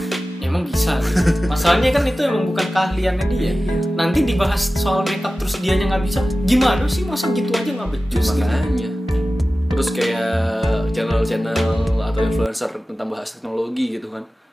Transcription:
0.12 snare loud
0.12 clap loud
0.43 0.58 E2 medium
0.73 1.16 A1 loud
0.73 0.92 E3 medium
0.73 0.92 A3 medium
0.73 0.92 C#4 medium
0.73 0.92 A4 medium
0.73 kick loud
0.73 closed hi-hat medium
1.21 1.62 A1 loud
1.21 1.63 E3 medium
1.21 1.63 A3 medium
1.21 1.63 C#4 medium
1.21 1.63 A4 medium
1.21 kick loud
1.36 closed hi-hat medium
1.66 1.94 B1 medium
1.66 1.95 E3 medium
1.66 1.95 A3 medium
1.66 1.95 C#4 medium
1.66 1.95 A4 medium
1.66 snare loud
1.66 clap medium
1.83 kick medium
1.98 kick medium
1.98 closed hi-hat medium
2.28 2.47 E3 medium
2.28 2.47 A3 medium
2.28 2.47 C#4 medium
2.28 2.47 A4 medium
2.59 snare loud
2.59 clap loud
2.59 closed hi-hat medium
2.90 3.18 A1 medium
3.21 3.76 E1 loud
3.21 3.40 E3 medium
3.21 3.40 G#3 medium
3.21 3.40 B3 medium
3.21 3.40 G#4 medium
3.21 kick loud
3.21 closed hi-hat medium
3.68 4.10 E3 medium
3.68 4.11 G#3 medium
3.68 4.11 B3 medium
3.68 4.11 G#4 medium
3.83 closed hi-hat medium
4.14 4.42 B1 medium
4.14 4.42 E3 medium
4.14 4.43 G#3 medium
4.14 4.43 B3 medium
4.14 4.43 G#4 medium
4.14 kick medium
4.45 4.73 E1 loud
4.45 kick medium
4.45 closed hi-hat medium
4.76 4.94 E3 medium
4.76 4.94 G#3 medium
4.76 4.94 B3 medium
4.76 4.94 G#4 medium
4.76 kick medium
5.07 snare loud
5.07 clap loud
5.07 closed hi-hat medium
5.38 5.52 F#1 medium
5.54 snare medium
5.68 6.11 F#1 loud
5.68 5.87 F#3 medium
5.68 5.87 A3 medium
5.68 5.87 C#4 medium
5.68 5.87 G#4 medium
5.68 kick loud
5.68 closed hi-hat medium
6.16 6.57 F#1 medium
6.16 6.58 F#3 medium
6.16 6.58 A3 medium
6.16 6.58 C#4 medium
6.16 6.58 G#4 medium
6.16 kick loud
6.30 closed hi-hat medium
6.61 6.89 G#1 medium
6.61 6.90 F#3 medium
6.61 6.90 A3 medium
6.61 6.90 C#4 medium
6.61 6.90 G#4 medium
6.61 snare loud
6.61 clap medium
6.78 kick medium
6.92 kick medium
6.92 closed hi-hat medium
7.23 7.42 F#3 medium
7.23 7.42 A3 medium
7.23 7.42 C#4 medium
7.23 7.42 G#4 medium
7.54 snare loud
7.54 clap loud
7.54 closed hi-hat medium
7.85 8.13 F#1 medium
8.16 8.71 D2 loud
8.16 8.34 F#3 medium
8.16 8.34 B3 medium
8.16 8.35 D4 medium
8.16 8.35 A4 loud
8.16 kick loud
8.16 closed hi-hat medium
8.63 9.05 F#3 medium
8.63 9.05 B3 medium
8.63 9.05 D4 medium
8.63 9.05 A4 medium
8.63 kick loud
8.78 closed hi-hat medium
9.09 9.36 A1 medium
9.09 9.37 F#3 medium
9.09 9.37 B3 medium
9.09 9.38 D4 medium
9.09 9.38 A4 medium
9.09 kick medium
9.40 9.67 D2 loud
9.40 kick medium
9.40 closed hi-hat medium
9.70 9.89 F#3 medium
9.70 9.89 B3 medium
9.70 9.89 D4 medium
9.70 9.89 A4 medium
9.70 kick medium
9.87 cross-stick medium
10.01 snare loud
10.01 clap medium
10.01 closed hi-hat medium
10.33 10.47 E2 medium
10.63 10.91 A1 loud
10.63 10.82 E3 medium
10.63 10.82 A3 medium
10.63 10.82 C#4 medium
10.63 10.82 A4 medium
10.63 kick loud
10.63 closed hi-hat medium
11.10 11.24 A1 medium
11.10 11.53 E3 medium
11.10 11.53 A3 medium
11.10 11.53 C#4 medium
11.10 11.53 A4 medium
11.10 kick loud
11.25 closed hi-hat medium
11.56 11.84 E2 medium
11.56 11.85 E3 medium
11.56 11.85 A3 medium
11.56 11.85 C#4 medium
11.56 11.85 A4 medium
11.56 snare loud
11.56 clap loud
11.72 kick medium
11.87 12.29 A1 loud
11.87 kick loud
11.87 closed hi-hat medium
12.18 12.36 E3 medium
12.18 12.36 A3 medium
12.18 12.37 C#4 medium
12.18 12.37 A4 medium
12.34 12.46 B1 medium

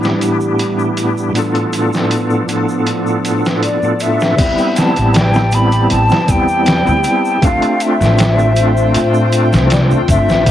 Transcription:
0.00 1.30 A2 medium
0.00 4.35 A2 medium
0.00 1.32 E3 medium
0.00 1.32 G3 medium
0.00 1.30 B3 medium
0.00 1.31 D4 medium
0.00 1.32 E4 medium
0.00 1.33 G4 medium
0.00 shaker soft
0.05 snare soft
0.21 closed hi-hat medium
0.21 shaker medium
0.40 shaker soft
0.59 closed hi-hat medium
0.59 shaker soft
0.79 shaker soft
0.97 closed hi-hat medium
0.97 shaker medium
1.17 shaker soft
1.33 2.43 A2 medium
1.33 4.35 F3 medium
1.33 2.44 B3 medium
1.33 4.35 B3 medium
1.33 4.35 D4 medium
1.33 2.45 D4 medium
1.33 closed hi-hat medium
1.33 shaker medium
1.38 2.46 F4 medium
1.38 2.46 A4 medium
1.55 closed hi-hat soft
1.55 shaker soft
1.73 closed hi-hat medium
1.73 shaker medium
1.93 snare soft
1.93 shaker soft
2.11 closed hi-hat medium
2.11 shaker soft
2.30 shaker soft
2.47 3.77 A2 medium
2.47 3.78 B3 medium
2.47 3.79 D4 medium
2.47 closed hi-hat medium
2.47 shaker loud
2.51 3.80 F4 medium
2.51 3.80 A4 medium
2.69 shaker soft
2.87 closed hi-hat medium
2.87 shaker medium
3.07 shaker soft
3.25 closed hi-hat medium
3.25 shaker loud
3.45 snare medium
3.45 shaker soft
3.63 4.04 D5 medium
3.63 closed hi-hat medium
3.63 shaker soft
3.82 4.34 A2 medium
3.82 4.34 B3 medium
3.82 4.35 D4 medium
3.82 4.35 F4 medium
3.82 4.35 A4 medium
3.82 shaker soft
4.00 4.80 E5 loud
4.00 closed hi-hat medium
4.00 shaker medium
4.20 snare soft
4.20 shaker soft
4.37 5.47 G3 medium
4.37 5.48 B3 medium
4.37 5.49 C4 medium
4.37 7.39 G4 medium
4.37 7.39 G5 medium
4.37 7.39 A5 medium
4.37 kick loud
4.37 closed hi-hat medium
4.37 crash medium
4.37 shaker medium
4.43 5.50 E4 loud
4.58 shaker soft
4.76 5.18 A5 medium
4.76 snare soft
4.76 closed hi-hat medium
4.76 shaker loud
4.96 5.87 A1 loud
4.96 closed hi-hat soft
4.96 shaker soft
5.14 5.56 G5 loud
5.14 snare loud
5.14 closed hi-hat medium
5.14 shaker medium
5.34 snare soft
5.34 shaker soft
5.51 7.37 G3 medium
5.51 7.38 B3 medium
5.51 7.39 C4 medium
5.51 5.92 B5 loud
5.51 closed hi-hat medium
5.51 shaker medium
5.56 7.40 E4 medium
5.72 closed hi-hat soft
5.72 shaker soft
5.90 6.08 A1 medium
5.90 6.32 A5 loud
5.90 closed hi-hat medium
5.90 shaker soft
6.09 snare medium
6.09 shaker soft
6.28 6.82 E2 medium
6.28 7.46 G5 loud
6.28 kick loud
6.28 closed hi-hat medium
6.28 shaker medium
6.48 shaker soft
6.66 snare loud
6.66 closed hi-hat medium
6.66 shaker medium
6.87 7.02 D2 loud
6.87 shaker soft
7.04 closed hi-hat medium
7.04 shaker medium
7.25 shaker soft
7.41 8.51 A3 loud
7.41 8.52 C4 medium
7.41 8.53 D4 medium
7.41 10.43 F4 medium
7.41 10.43 C5 medium
7.41 7.84 F5 loud
7.41 10.50 G5 medium
7.41 kick loud
7.41 closed hi-hat medium
7.41 shaker medium
7.47 8.54 F4 loud
7.62 closed hi-hat soft
7.62 shaker soft
7.80 9.45 E5 loud
7.80 closed hi-hat medium
7.80 shaker loud
8.00 8.91 A1 medium
8.00 snare soft
8.00 shaker soft
8.18 snare loud
8.18 closed hi-hat medium
8.18 shaker medium
8.39 shaker soft
8.55 10.41 A3 medium
8.55 10.42 C4 medium
8.55 10.43 D4 medium
8.55 closed hi-hat medium
8.55 shaker loud
8.61 10.44 F4 medium
8.77 shaker soft
8.94 9.54 A2 medium
8.94 closed hi-hat medium
8.94 shaker medium
9.14 shaker soft
9.32 closed hi-hat medium
9.32 shaker loud
9.52 9.92 C2 loud
9.52 snare medium
9.52 shaker soft
9.70 9.81 D5 medium
9.70 snare loud
9.70 closed hi-hat medium
9.70 shaker medium
9.90 10.10 E2 medium
9.90 shaker soft
10.08 10.26 G1 loud
10.08 10.50 E5 loud
10.08 kick medium
10.08 closed hi-hat medium
10.08 shaker loud
10.28 10.50 A1 medium
10.28 snare soft
10.28 shaker soft
10.45 10.50 G3 medium
10.45 10.50 B3 medium
10.45 10.50 E4 medium
10.45 10.50 D5 medium
10.45 kick loud
10.45 closed hi-hat medium
10.45 shaker soft

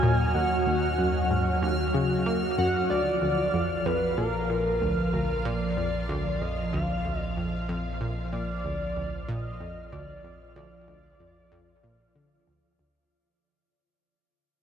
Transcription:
0.00 2.87 D#2 medium
0.00 0.24 A#2 loud
0.00 2.90 F#3 medium
0.00 2.90 F#4 medium
0.00 2.90 C#5 medium
0.00 2.90 D#5 medium
0.00 0.36 G#5 loud
0.00 13.13 F6 medium
0.34 0.47 D#2 medium
0.34 2.26 F#5 loud
0.67 0.97 D#2 medium
0.99 1.19 F#2 medium
1.30 1.51 G#2 medium
1.62 1.83 D#2 loud
1.94 2.25 C#3 medium
2.26 2.47 A#3 medium
2.58 2.71 F#2 medium
2.58 2.88 F#5 loud
2.90 13.08 A#1 medium
2.90 3.02 D2 loud
2.90 13.11 F3 medium
2.90 3.87 D5 loud
3.22 3.43 D2 medium
3.37 13.12 F4 medium
3.37 13.11 F5 medium
3.54 3.75 F2 medium
3.86 4.06 F2 loud
3.86 4.17 B4 loud
4.18 4.30 A#2 medium
4.18 5.10 A#4 medium
4.50 4.80 A#2 medium
4.81 5.02 D2 medium
5.13 5.34 D2 medium
5.13 5.47 A#4 medium
5.45 5.66 A#2 loud
5.45 6.43 D5 loud
5.77 5.90 F2 medium
6.09 6.30 D2 loud
6.41 6.62 F2 medium
6.41 6.73 D#5 loud
6.73 6.85 D2 loud
6.73 7.19 F5 medium
7.05 7.26 D2 medium
7.19 7.33 D#5 medium
7.37 7.58 F2 medium
7.69 7.90 F2 loud
8.01 8.13 A#2 medium
8.33 8.63 A#2 medium
8.33 9.30 D5 loud
8.65 8.85 D2 medium
8.97 9.17 D2 medium
9.28 9.49 A#2 loud
9.28 9.92 D#5 loud
9.60 9.73 F2 medium
9.92 10.13 D2 loud
9.92 10.52 D5 loud
10.24 10.45 F2 medium
10.56 10.68 D2 loud
10.56 12.44 D5 loud
10.88 11.09 D2 medium
11.20 11.41 F2 medium
11.52 11.73 F2 loud
11.84 11.96 A#2 medium
12.15 12.46 D3 medium
12.47 12.60 D2 medium
12.79 13.00 D2 medium

